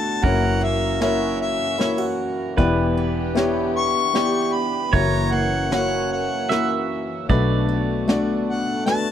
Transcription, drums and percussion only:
0.24 kick medium
0.24 closed hi-hat soft
1.01 snare medium
1.01 closed hi-hat medium
1.80 snare medium
1.80 closed hi-hat soft
2.57 kick medium
2.57 closed hi-hat soft
3.36 snare medium
3.36 closed hi-hat medium
4.15 snare medium
4.15 closed hi-hat soft
4.93 kick medium
4.93 closed hi-hat soft
5.72 snare medium
5.72 closed hi-hat medium
6.51 snare medium
6.51 closed hi-hat soft
7.29 kick medium
7.29 closed hi-hat soft
8.08 snare medium
8.08 closed hi-hat soft
8.87 snare medium
8.87 closed hi-hat soft

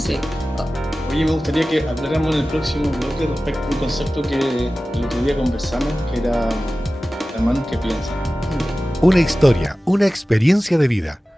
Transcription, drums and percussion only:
0.05 kick loud
0.05 snare soft
0.05 closed hi-hat medium
0.14 snare soft
0.23 snare loud
0.23 closed hi-hat loud
0.32 snare medium
0.40 closed hi-hat medium
0.58 closed hi-hat loud
0.67 closed hi-hat soft
0.75 closed hi-hat medium
0.84 closed hi-hat soft
0.93 snare loud
0.93 closed hi-hat medium
1.10 snare soft
1.10 closed hi-hat medium
1.27 kick loud
1.27 closed hi-hat loud
1.45 kick loud
1.45 snare soft
1.45 closed hi-hat medium
1.54 snare soft
1.62 snare loud
1.62 closed hi-hat loud
1.71 snare soft
1.80 closed hi-hat medium
1.97 closed hi-hat medium
2.06 closed hi-hat soft
2.15 kick loud
2.15 closed hi-hat medium
2.23 closed hi-hat soft
2.32 snare loud
2.32 closed hi-hat medium
2.41 kick medium
2.49 closed hi-hat medium
2.67 kick loud
2.67 closed hi-hat medium
2.84 kick loud
2.84 snare soft
2.84 closed hi-hat medium
2.93 snare soft
3.02 snare loud
3.02 closed hi-hat medium
3.11 snare medium
3.19 closed hi-hat medium
3.37 closed hi-hat medium
3.45 closed hi-hat soft
3.54 closed hi-hat medium
3.63 closed hi-hat soft
3.72 snare loud
3.72 closed hi-hat medium
3.89 snare soft
3.89 closed hi-hat medium
4.06 kick loud
4.06 closed hi-hat medium
4.24 kick loud
4.24 snare soft
4.24 closed hi-hat medium
4.33 snare soft
4.41 snare loud
4.41 closed hi-hat medium
4.50 snare medium
4.59 closed hi-hat medium
4.76 closed hi-hat medium
4.85 closed hi-hat soft
4.94 kick loud
4.94 closed hi-hat medium
5.03 closed hi-hat soft
5.11 snare loud
5.11 closed hi-hat medium
5.20 kick medium
5.29 closed hi-hat medium
5.46 kick loud
5.46 closed hi-hat medium
5.63 kick loud
5.63 snare soft
5.63 closed hi-hat medium
5.72 snare soft
5.81 snare loud
5.81 closed hi-hat medium
5.90 snare soft
5.98 closed hi-hat medium
6.16 closed hi-hat medium
6.25 closed hi-hat soft
6.33 closed hi-hat medium
6.42 closed hi-hat soft
6.51 snare loud
6.51 closed hi-hat medium
6.68 snare soft
6.68 closed hi-hat medium
6.86 kick loud
6.86 closed hi-hat loud
7.03 kick loud
7.03 snare soft
7.03 closed hi-hat medium
7.12 snare soft
7.20 snare loud
7.20 closed hi-hat medium
7.29 snare soft
7.38 closed hi-hat medium
7.55 closed hi-hat medium
7.64 closed hi-hat soft
7.73 kick loud
7.73 closed hi-hat medium
7.82 closed hi-hat soft
7.90 snare loud
7.90 closed hi-hat medium
7.99 kick medium
8.08 closed hi-hat medium
8.25 kick loud
8.25 closed hi-hat loud
8.43 kick loud
8.43 snare soft
8.43 closed hi-hat medium
8.51 snare soft
8.60 snare loud
8.60 closed hi-hat loud
8.69 snare soft
8.77 closed hi-hat medium
8.95 closed hi-hat loud
9.04 closed hi-hat soft
9.12 closed hi-hat medium
9.21 closed hi-hat soft
9.30 snare loud
9.30 closed hi-hat loud
9.47 snare soft
9.47 closed hi-hat medium

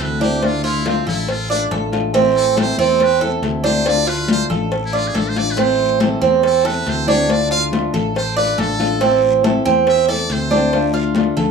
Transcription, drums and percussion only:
0.00 cowbell medium
0.00 high conga soft
0.00 short guiro medium
0.21 high conga medium
0.21 short guiro medium
0.42 cowbell loud
0.42 high conga soft
0.42 long guiro medium
0.65 high conga soft
0.86 cowbell medium
0.86 high conga loud
0.86 short guiro medium
1.07 high conga soft
1.07 low conga medium
1.07 short guiro medium
1.28 cowbell medium
1.28 high conga soft
1.28 long guiro medium
1.50 high conga soft
1.71 cowbell medium
1.71 high conga medium
1.71 short guiro medium
1.93 cowbell medium
1.93 high conga medium
1.93 short guiro medium
2.14 cowbell loud
2.14 high conga soft
2.14 long guiro medium
2.36 high conga soft
2.57 cowbell medium
2.57 high conga loud
2.57 short guiro medium
2.78 high conga soft
2.78 short guiro medium
3.00 cowbell medium
3.00 high conga soft
3.00 long guiro medium
3.22 high conga soft
3.43 cowbell medium
3.43 high conga soft
3.43 short guiro medium
3.64 high conga medium
3.64 short guiro medium
3.86 cowbell loud
3.86 long guiro medium
4.07 high conga soft
4.28 cowbell medium
4.28 high conga loud
4.28 short guiro medium
4.50 high conga soft
4.50 low conga medium
4.50 short guiro medium
4.72 cowbell loud
4.72 high conga soft
4.72 long guiro medium
4.94 high conga soft
5.15 cowbell medium
5.15 high conga medium
5.15 short guiro medium
5.36 cowbell medium
5.36 high conga medium
5.36 short guiro medium
5.58 cowbell loud
5.58 high conga soft
5.58 long guiro medium
5.79 high conga soft
6.00 cowbell medium
6.00 high conga loud
6.00 short guiro medium
6.22 high conga soft
6.22 short guiro medium
6.43 cowbell loud
6.43 high conga soft
6.43 long guiro medium
6.65 high conga soft
6.86 cowbell medium
6.86 high conga soft
6.86 short guiro medium
7.07 high conga medium
7.07 short guiro medium
7.29 cowbell loud
7.29 high conga soft
7.29 long guiro medium
7.51 high conga soft
7.73 cowbell medium
7.73 high conga loud
7.73 short guiro medium
7.94 high conga soft
7.94 low conga medium
7.94 short guiro medium
8.16 cowbell loud
8.16 high conga soft
8.16 long guiro medium
8.37 high conga soft
8.58 cowbell medium
8.58 high conga medium
8.58 short guiro medium
8.80 cowbell medium
8.80 high conga medium
8.80 short guiro medium
9.01 cowbell loud
9.01 high conga soft
9.01 long guiro medium
9.23 high conga soft
9.44 cowbell medium
9.44 high conga loud
9.44 short guiro medium
9.66 short guiro medium
9.87 cowbell loud
9.87 high conga soft
9.87 long guiro medium
10.08 high conga soft
10.29 cowbell medium
10.29 high conga soft
10.29 short guiro medium
10.51 high conga medium
10.51 short guiro medium
10.73 cowbell loud
10.73 high conga soft
10.73 long guiro medium
10.95 high conga soft
11.15 cowbell medium
11.15 high conga loud
11.15 short guiro medium
11.37 high conga soft
11.37 low conga medium
11.37 short guiro medium

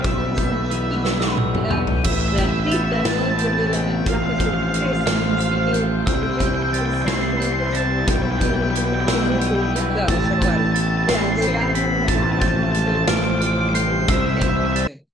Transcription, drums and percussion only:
0.04 kick medium
0.04 closed hi-hat medium
0.38 kick medium
0.38 closed hi-hat soft
0.71 closed hi-hat soft
1.05 snare soft
1.21 snare soft
1.38 high tom medium
1.55 mid tom medium
1.71 mid tom medium
1.87 floor tom medium
2.04 kick medium
2.04 crash medium
2.38 kick medium
2.38 closed hi-hat medium
2.71 closed hi-hat medium
3.05 snare medium
3.05 closed hi-hat medium
3.39 closed hi-hat medium
3.73 closed hi-hat medium
4.06 kick medium
4.06 closed hi-hat medium
4.40 kick medium
4.40 closed hi-hat medium
4.74 closed hi-hat medium
5.07 snare loud
5.07 closed hi-hat medium
5.40 closed hi-hat medium
5.74 closed hi-hat medium
6.07 kick medium
6.07 closed hi-hat medium
6.40 kick medium
6.40 closed hi-hat medium
6.74 closed hi-hat medium
7.08 snare medium
7.08 closed hi-hat medium
7.42 closed hi-hat medium
7.75 closed hi-hat medium
8.08 kick loud
8.08 closed hi-hat medium
8.41 kick medium
8.41 closed hi-hat medium
8.75 closed hi-hat medium
9.08 snare loud
9.08 closed hi-hat medium
9.41 closed hi-hat medium
9.76 closed hi-hat medium
10.08 kick medium
10.08 closed hi-hat medium
10.42 kick medium
10.42 closed hi-hat medium
10.76 closed hi-hat medium
11.09 snare loud
11.09 closed hi-hat medium
11.42 closed hi-hat medium
11.75 closed hi-hat medium
12.08 kick medium
12.08 closed hi-hat medium
12.41 kick medium
12.41 closed hi-hat medium
12.75 closed hi-hat medium
13.08 snare loud
13.08 closed hi-hat medium
13.42 closed hi-hat medium
13.75 closed hi-hat medium
14.08 kick loud
14.08 closed hi-hat medium
14.41 kick medium
14.41 closed hi-hat medium
14.76 closed hi-hat medium

